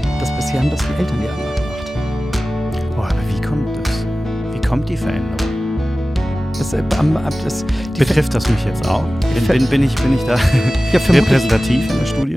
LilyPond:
<<
  \new Staff \with { instrumentName = "Violin" } { \time 4/4 \key a \major \tempo 4 = 78 fis''8. e''16 d''2~ d''8 r8 | r1 | r1 | r4 b'8 e''2 d''8 | }
  \new Staff \with { instrumentName = "Nylon-string guitar" } { \time 4/4 \key a \major fis8 a8 d'8 a'8 a8 d'8 a'8 d'8 | e8 b4 a'8 b8 e'8 a'8 e'8 | fis8 a8 cis'8 a'8 a8 cis'8 a'8 cis'8 | e16 e'16 a'16 e'16 b16 e'16 b16 a'16 e16 e'16 a'16 e'16 b16 e'16 b16 a'16 | }
  \new Staff \with { instrumentName = "Steel-string acoustic guitar" } { \time 4/4 \key a \major <d a d' fis'>8. <a d' fis'>16 <d a d' fis'>16 <a d' fis'>16 <d a d' fis'>16 <a d' fis'>8. <d a d' fis'>8 <d a d' fis'>8 <d a d' fis'>16 <a d' fis'>16 | <a, e a b e'>8. <a b e'>16 <a, e a b e'>16 <a b e'>16 <e a b e'>16 <a b e'>8. <e a b e'>8 <a, e a b e'>8 <e a b e'>16 <a b e'>16 | <fis, cis fis a cis' fis'>16 <fis a cis' fis'>8 <fis a cis' fis'>16 <fis, cis fis a cis' fis'>16 <fis a cis' fis'>16 <fis a cis' fis'>16 <fis a cis' fis'>8. <fis a cis' fis'>8 <fis, cis fis a cis' fis'>8 <fis a cis' fis'>16 <fis a cis' fis'>16 | <a, e a b e'>16 <a b e'>16 <e a b e'>8 <a, e a b e'>16 <a b e'>16 <e a b e'>16 <a b e'>8 <a b e'>16 <e a b e'>16 <a b e'>16 <a, e a b e'>8 <e a b e'>8 | }
  \new Staff \with { instrumentName = "Fingered electric bass" } { \clef bass \time 4/4 \key a \major d,8. d,16 d,4. b,,8 a,,8 e,,8 | a,,4 a,,4 a,,4. cis,8 | fis,,8. fis,,16 fis,,4. b,,8 a,,8 e,,8 | a,,8. a,,4~ a,,16 a,,4 b,,8 a,,8 | }
  \new DrumStaff \with { instrumentName = "Drums" } \drummode { \time 4/4 bd4 <hc bd>4 bd4 <hc bd>4 | bd4 <hc bd>4 bd4 <hc bd>4 | bd8 tamb8 <hc bd>8 tamb8 bd8 tamb8 <hc bd>8 tamb8 | <cymc bd>8 tamb8 <hc bd>8 tamb8 bd8 tamb8 <hc bd>8 tamb8 | }
>>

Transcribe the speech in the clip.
dass bisher haben das die Eltern ja immer gemacht. Oh, aber wie kommt das? Wie kommt die Veränderung? Das, äh, das, Betrifft das mich jetzt auch? Bin, bin, bin, ich, bin ich da ja, repräsentativ in der Studie?